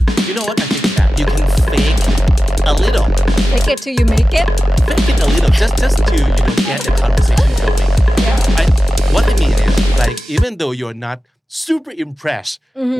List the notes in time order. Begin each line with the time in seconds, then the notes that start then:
0.08 cross-stick, snare
0.17 snare, closed hi-hat
0.37 closed hi-hat
0.41 closed hi-hat
0.44 cross-stick, closed hi-hat
0.57 snare, closed hi-hat
0.71 snare
0.77 closed hi-hat
0.84 snare, closed hi-hat
0.97 F#1, kick, closed hi-hat
1.17 F#1, closed hi-hat
1.28 cross-stick
1.37 closed hi-hat
1.57 A1, kick, closed hi-hat
1.68 cross-stick
1.77 snare, closed hi-hat
1.88 cross-stick
1.97 F#1, closed hi-hat
2.01 closed hi-hat
2.04 snare, closed hi-hat
2.17 F#1, closed hi-hat
2.28 kick
2.38 closed hi-hat
2.48 closed hi-hat
2.57 F#1, closed hi-hat
2.77 G#1, closed hi-hat
2.88 cross-stick
2.98 closed hi-hat
3.08 F#1
3.18 closed hi-hat
3.28 cross-stick, snare
3.38 snare, closed hi-hat
3.57 closed hi-hat
3.61 closed hi-hat
3.64 cross-stick, closed hi-hat
3.78 closed hi-hat
3.97 kick, cross-stick, closed hi-hat
4.08 C#2, closed hi-hat
4.17 F#1, kick, closed hi-hat
4.38 F#1, closed hi-hat
4.48 cross-stick
4.58 closed hi-hat
4.77 A1, kick, closed hi-hat
4.88 cross-stick
4.98 snare, closed hi-hat
5.08 cross-stick
5.17 F#1, closed hi-hat
5.21 closed hi-hat
5.24 snare, closed hi-hat
5.37 F#1, closed hi-hat
5.48 kick
5.57 closed hi-hat
5.68 closed hi-hat
5.77 F#1, closed hi-hat
5.97 G#1, closed hi-hat
6.08 cross-stick
6.18 closed hi-hat
6.28 F#1
6.38 closed hi-hat
6.48 cross-stick, snare
6.58 snare, closed hi-hat
6.78 closed hi-hat
6.81 closed hi-hat
6.84 F#1, cross-stick, closed hi-hat
6.98 closed hi-hat
7.17 kick, cross-stick, closed hi-hat
7.28 A1, closed hi-hat
7.38 F#1, kick, closed hi-hat, ride
7.57 F#1, closed hi-hat
7.68 cross-stick
7.78 closed hi-hat, ride
7.97 A1, kick, closed hi-hat
8.08 cross-stick
8.17 snare, closed hi-hat, ride
8.28 cross-stick
8.38 F#1, closed hi-hat
8.41 closed hi-hat
8.44 snare, closed hi-hat
8.58 F#1, closed hi-hat, ride
8.68 kick
8.78 closed hi-hat
8.88 closed hi-hat
8.97 F#1, closed hi-hat, ride
9.17 G#1, closed hi-hat
9.28 cross-stick
9.38 closed hi-hat, ride
9.48 F#1
9.58 closed hi-hat
9.68 cross-stick, snare
9.78 snare, closed hi-hat, ride
9.98 closed hi-hat
10.01 closed hi-hat
10.04 cross-stick, closed hi-hat
10.17 closed hi-hat, ride
10.37 kick, cross-stick, closed hi-hat